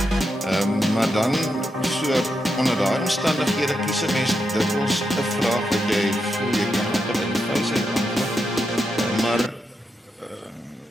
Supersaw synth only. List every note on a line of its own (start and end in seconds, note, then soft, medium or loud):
0.11 0.18 G3 medium
0.11 0.18 F4 medium
0.11 0.18 B4 medium
0.11 0.18 D#5 medium
0.11 0.18 G#5 loud
0.20 0.49 C4 loud
0.20 0.49 G4 medium
0.20 0.49 D5 medium
0.20 0.49 D#5 medium
0.20 0.49 A#5 loud
0.52 0.59 C4 medium
0.52 0.59 G4 medium
0.52 0.59 D5 medium
0.52 0.59 D#5 medium
0.52 0.59 A#5 loud
0.61 0.79 C4 medium
0.61 0.79 G4 medium
0.61 0.80 D5 medium
0.61 0.79 D#5 medium
0.61 0.79 A#5 medium
0.82 1.00 C4 medium
0.82 1.00 G4 medium
0.82 1.00 D5 medium
0.82 1.00 D#5 medium
0.82 1.00 A#5 medium
1.02 1.10 C4 medium
1.02 1.10 G4 medium
1.02 1.10 D5 medium
1.02 1.10 D#5 medium
1.02 1.10 A#5 loud
1.13 1.31 C4 medium
1.13 1.31 G4 medium
1.13 1.31 D5 medium
1.13 1.31 D#5 medium
1.13 1.31 A#5 loud
1.33 1.51 C4 medium
1.33 1.51 G4 medium
1.33 1.51 D5 medium
1.33 1.51 D#5 medium
1.33 1.51 G5 medium
1.54 1.67 C4 medium
1.54 1.68 G4 medium
1.54 1.68 D5 medium
1.54 1.67 D#5 medium
1.54 1.68 A#5 loud
1.74 1.82 C4 loud
1.74 1.82 G4 medium
1.74 1.82 D5 medium
1.74 1.82 D#5 medium
1.74 1.82 A#5 loud
1.84 2.13 C4 medium
1.84 2.12 G4 medium
1.84 2.12 D5 medium
1.84 2.12 D#5 medium
1.84 2.12 A#5 loud
2.15 2.22 C4 medium
2.15 2.22 G4 medium
2.15 2.22 D5 medium
2.15 2.22 D#5 medium
2.15 2.22 A#5 loud
2.25 2.43 C4 medium
2.25 2.43 G4 medium
2.25 2.43 D5 medium
2.25 2.43 D#5 medium
2.25 2.43 A#5 medium
2.45 2.63 C4 medium
2.45 2.63 G4 medium
2.45 2.63 D5 medium
2.45 2.63 D#5 medium
2.45 2.63 A#5 medium
2.65 2.74 C4 loud
2.65 2.74 G4 medium
2.65 2.74 D5 medium
2.65 2.74 D#5 medium
2.65 2.74 A#5 loud
2.76 2.94 C4 loud
2.76 2.94 G4 medium
2.76 2.94 D5 medium
2.76 2.94 D#5 medium
2.76 2.94 A#5 loud
2.97 3.15 C4 medium
2.97 3.15 G4 medium
2.97 3.15 D5 medium
2.97 3.15 D#5 medium
2.97 3.15 G5 medium
3.17 3.31 C4 medium
3.17 3.31 G4 medium
3.17 3.31 D5 medium
3.17 3.31 D#5 medium
3.17 3.31 A#5 loud
3.37 3.45 C4 loud
3.37 3.45 G4 medium
3.37 3.45 D5 medium
3.37 3.45 D#5 medium
3.37 3.45 A#5 loud
3.47 3.76 G#3 medium
3.47 3.76 G#4 medium
3.47 3.76 C5 medium
3.47 3.76 G5 medium
3.47 3.76 A#5 loud
3.78 3.86 G#3 loud
3.78 3.86 G#4 medium
3.78 3.86 C5 medium
3.78 3.86 G5 medium
3.78 3.86 A#5 loud
3.88 4.06 G#3 medium
3.88 4.06 G#4 medium
3.88 4.06 C5 medium
3.88 4.06 G5 medium
3.88 4.06 A#5 medium
4.09 4.27 G#3 medium
4.09 4.27 G#4 medium
4.09 4.27 C5 medium
4.09 4.27 G5 medium
4.09 4.27 A#5 medium
4.29 4.37 G#3 medium
4.29 4.37 G#4 medium
4.29 4.37 C5 medium
4.29 4.37 G5 medium
4.29 4.37 A#5 loud
4.40 4.57 G#3 medium
4.40 4.58 G#4 medium
4.40 4.57 C5 medium
4.40 4.57 G5 medium
4.40 4.58 A#5 loud
4.60 4.78 G#3 medium
4.60 4.78 G#4 medium
4.60 4.78 C5 medium
4.60 4.78 G5 medium
4.60 4.78 A#5 medium
4.80 4.94 G#3 loud
4.80 4.94 G#4 medium
4.80 4.94 C5 medium
4.80 4.94 G5 medium
4.80 4.94 A#5 loud
5.01 5.08 G#3 medium
5.01 5.08 G#4 medium
5.01 5.08 C5 medium
5.01 5.08 G5 medium
5.01 5.08 A#5 loud
5.11 5.39 G#3 medium
5.11 5.39 G#4 medium
5.11 5.39 C5 medium
5.11 5.39 G5 medium
5.11 5.39 A#5 loud
5.42 5.49 G#3 loud
5.42 5.49 G#4 medium
5.42 5.49 C5 medium
5.42 5.49 G5 medium
5.42 5.49 A#5 loud
5.51 5.69 G#3 medium
5.51 5.69 G#4 medium
5.51 5.69 C5 medium
5.51 5.69 G5 medium
5.51 5.69 A#5 medium
5.72 5.90 G#3 medium
5.72 5.90 G#4 medium
5.72 5.90 C5 medium
5.72 5.90 G5 medium
5.72 5.90 A#5 medium
5.92 6.00 G#3 medium
5.92 6.00 G#4 medium
5.92 6.00 C5 medium
5.92 6.00 G5 medium
5.92 6.00 A#5 loud
6.03 6.11 G#3 medium
6.03 6.11 G#4 medium
6.03 6.11 C5 medium
6.03 6.11 G5 medium
6.03 6.11 A#5 loud
6.12 6.21 G#3 medium
6.12 6.21 G#4 medium
6.12 6.21 C5 medium
6.12 6.21 G5 medium
6.12 6.21 A#5 loud
6.23 6.31 G#3 medium
6.23 6.31 G#4 medium
6.23 6.31 C5 medium
6.23 6.31 G5 medium
6.23 6.31 C6 loud
6.33 6.51 G#3 medium
6.33 6.51 G#4 medium
6.33 6.51 C5 medium
6.33 6.51 G5 medium
6.33 6.51 C6 medium
6.53 6.71 A#3 medium
6.53 6.71 F4 medium
6.53 6.71 G#4 medium
6.53 6.71 C5 medium
6.53 6.71 D5 medium
6.53 6.71 G#5 medium
6.74 7.02 A#3 medium
6.74 7.02 F4 medium
6.74 7.02 G#4 medium
6.74 7.02 C5 medium
6.74 7.02 D5 medium
6.74 7.02 G5 loud
7.05 7.12 A#3 medium
7.05 7.12 F4 medium
7.05 7.12 G#4 medium
7.05 7.12 C5 medium
7.05 7.12 D5 medium
7.05 7.12 G5 loud
7.14 7.33 A#3 medium
7.14 7.33 F4 medium
7.14 7.33 G#4 medium
7.14 7.33 C5 medium
7.14 7.33 D5 medium
7.14 7.33 G5 medium
7.35 7.53 A#3 medium
7.35 7.53 F4 medium
7.35 7.53 G#4 medium
7.35 7.53 C5 medium
7.35 7.53 D5 medium
7.35 7.53 G5 medium
7.55 7.84 A#3 medium
7.55 7.84 F4 medium
7.55 7.84 G#4 medium
7.55 7.84 C5 medium
7.55 7.84 D5 medium
7.55 7.84 G5 loud
7.86 7.94 A#3 medium
7.86 7.94 F4 medium
7.86 7.94 G#4 medium
7.86 7.94 C5 medium
7.86 7.94 D5 medium
7.86 7.94 G5 loud
7.96 8.14 A#3 medium
7.96 8.14 F4 medium
7.96 8.14 G#4 medium
7.96 8.14 C5 medium
7.96 8.14 D5 medium
7.96 8.14 G5 medium
8.16 8.35 A#3 medium
8.16 8.35 F4 medium
8.16 8.35 G#4 medium
8.16 8.35 C5 medium
8.16 8.35 D5 medium
8.16 8.35 G5 medium
8.37 8.66 A#3 medium
8.37 8.66 F4 medium
8.37 8.66 G#4 medium
8.37 8.66 C5 medium
8.37 8.66 D5 medium
8.37 8.66 G5 loud
8.68 8.76 A#3 medium
8.68 8.76 F4 medium
8.68 8.76 G#4 medium
8.68 8.76 C5 medium
8.68 8.76 D5 medium
8.68 8.76 G5 loud
8.78 8.96 A#3 medium
8.78 8.96 F4 medium
8.78 8.96 G#4 medium
8.78 8.96 C5 medium
8.78 8.96 D5 medium
8.78 8.96 G5 medium
8.98 9.16 A#3 medium
8.98 9.16 F4 medium
8.98 9.16 G#4 medium
8.98 9.16 C5 medium
8.98 9.16 D5 medium
8.98 9.16 G5 medium
9.19 9.46 A#3 medium
9.19 9.46 F4 medium
9.19 9.46 G#4 medium
9.19 9.46 C5 medium
9.19 9.46 D5 medium
9.19 9.46 G5 loud